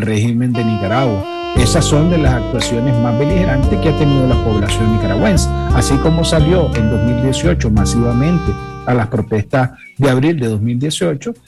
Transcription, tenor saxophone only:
0.55 F4
0.89 E4
1.06 D4
1.23 F4
1.58 G4
1.92 E4
2.09 F4
2.26 E4
2.54 C#4
2.61 D4
3.64 F4
4.62 E4
4.67 F4
5.01 E4
5.19 D4
5.37 F4
5.71 G4
6.05 E4
6.22 E4
6.40 C4
6.74 D4
7.77 G4

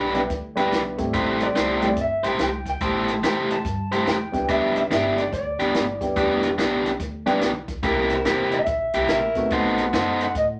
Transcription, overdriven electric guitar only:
Already playing: E3 D4 G4 B4
0.57 E3 D4 G4 B4
1.14 A3 E4 G4 C5
1.55 A3 E4 G4 C5
2.24 A3 E4 G4 C5
2.81 A3 E4 G4 C5
3.23 A3 E4 G4 C5
3.92 A3 E4 G4 C5
4.49 E3 B3 D4 G4
4.91 E3 B3 D4 G4
5.60 E3 B3 D4 G4
6.16 E3 B3 D4 G4
6.58 E3 B3 D4 G4
7.27 E3 B3 D4 G4
7.83 C3 A#3 E4 G4
8.26 C3 A#3 E4 G4
8.94 C3 A#3 E4 G4
9.52 B3 D#4 A4 C5
9.93 B3 D#4 A4 C5

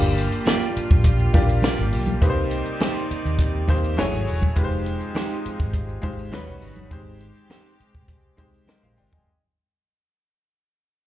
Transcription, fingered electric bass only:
Already playing: G1
0.77 muted fingered electric bass stroke
0.91 A#1
1.35 A#1
1.79 G#1
1.93 B1
2.22 C2
3.11 muted fingered electric bass stroke
3.25 D#2
3.69 D#2
3.98 F#1
4.13 G#1
4.28 E1
4.57 F1
5.46 muted fingered electric bass stroke
5.60 G#1
6.04 G#1
6.34 D#2
6.48 B1
6.63 G1
6.92 G#1
7.80 muted fingered electric bass stroke
7.95 C2
8.39 C2
8.83 A#1
8.98 G1

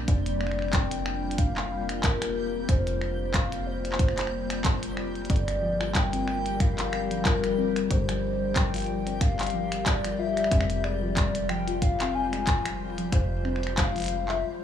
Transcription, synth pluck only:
5.62 F3
5.81 F4
6.13 C4
6.46 G3
6.60 F3
7.11 F3
7.25 F4
7.58 C4
7.91 G3
8.09 F3
8.56 F3
8.74 F4
9.07 C4
9.39 G3
9.54 F3
10.04 F3
10.19 F4
10.51 C4
10.84 G#3
11.02 F3
11.49 F3
11.68 F4
12.00 C4
12.33 G#3
12.47 F3
12.98 F3
13.12 F4
13.45 C4
13.78 G#3
13.96 F3

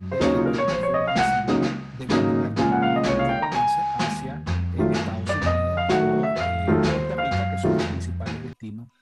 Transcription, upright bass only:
Already playing: F#2
0.19 D#2
0.68 A#1
1.15 C2
1.62 C#2
2.09 G#1
2.56 A#1
3.04 C2
3.37 muted upright bass stroke
3.51 C#2
3.99 D#2
4.46 F2
4.94 F#2
5.41 F2
5.89 A2
6.35 F2
6.83 D#2
7.31 F#2
7.78 F2
8.26 D#2

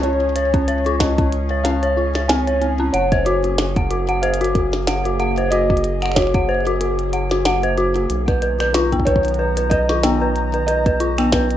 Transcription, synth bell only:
0.04 C#4
0.36 C#5
0.54 C#4
0.68 C#5
0.86 F4
1.00 C#4
1.18 C#4
1.51 C#5
1.65 C#4
1.83 C#5
1.97 F4
2.15 C#5
2.29 C4
2.47 C#5
2.62 C4
2.80 C#4
2.94 F#5
3.12 C5
3.26 F#4
3.44 F#4
3.77 F#5
3.91 F#4
4.09 F#5
4.23 C5
4.41 F#4
4.55 F#4
4.87 F#5
5.06 F#4
5.20 F#5
5.38 C5
5.52 F#4
5.70 F#4
6.02 F#5
6.16 F#4
6.35 F#5
6.49 C5
6.67 F#4
6.81 F#4
7.13 F#5
7.31 F#4
7.45 F#5
7.63 C5
7.78 F#4
7.96 F#4
8.28 B4
8.42 B4
8.60 B4
8.75 F4
8.93 B3
9.07 B4
9.39 B4
9.57 B4
9.71 B4
9.89 F4
10.04 B3
10.22 B4
10.54 B4
10.68 B4
10.86 B4
11.00 F4
11.18 B3
11.33 B4

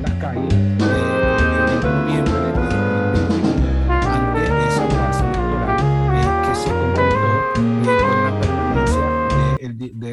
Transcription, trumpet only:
3.89 F4
4.05 G4
4.34 A4
4.50 A#4
4.78 G#4
4.95 G4
5.21 F#4
5.38 F4
5.67 G4
5.82 G#4
6.09 F#4
6.26 G4
6.55 G#4
6.70 A#4
6.97 B4
7.15 C5
7.86 B4
8.03 C5
8.30 D#4
8.47 G4
8.75 A#4
8.92 C5

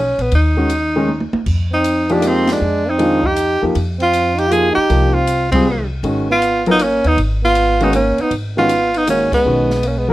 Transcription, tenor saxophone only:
Already playing: C#4
0.21 B3
0.35 D#4
1.74 D#4
2.12 D4
2.27 C4
2.52 D4
2.90 D#4
3.26 G4
4.02 F4
4.39 G4
4.52 G#4
4.75 G4
5.14 F4
5.52 C4
6.32 F4
6.71 D#4
6.83 C#4
7.08 D#4
7.45 F4
7.83 D#4
7.96 C#4
8.22 D#4
8.59 F4
8.97 D#4
9.10 C#4
9.34 B3
9.87 C#4
9.98 B3

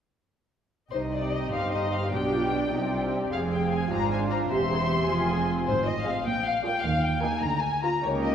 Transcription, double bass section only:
0.92 C2
1.52 G1
2.13 B1
2.73 C2
3.32 F1
3.92 G#1
4.51 E1
5.08 F1
5.67 G#1
6.25 A#1
6.84 D#2
7.42 D2
8.02 C#2

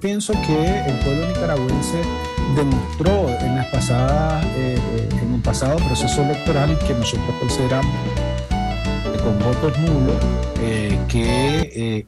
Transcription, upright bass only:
0.33 D2
1.01 A1
1.69 D#2
2.38 C#2
2.72 D#2
3.06 E2
3.74 B1
4.42 A1
4.76 A1
5.11 B1
5.45 C#2
5.78 D2
6.46 C#2
6.80 D2
7.15 E2
7.83 B1
8.51 A1
9.19 E1
9.87 B1
10.56 C#2
10.90 B1
11.24 A1

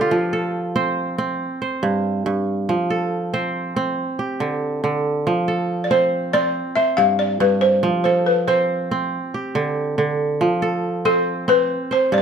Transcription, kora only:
Already playing: D3 G4 A4 B4
0.01 F4
0.11 F3
0.33 A4
0.76 C4 C5
1.18 C4
1.62 C5
1.83 G2
2.26 G2
2.69 F3
2.90 A4
3.33 C4 C5
3.76 C4
4.19 G4
4.40 D3
4.84 D3
5.27 F3
5.48 A4
5.91 C4 C5
6.34 C4
6.76 C5
6.98 G2
7.40 G2
7.83 F3
8.05 A4
8.48 C4 C5
8.91 C4
9.34 G4
9.55 D3
9.98 D3
10.41 F3
10.62 A4
11.05 C4 C5
11.48 C4
11.91 C5
12.12 G2

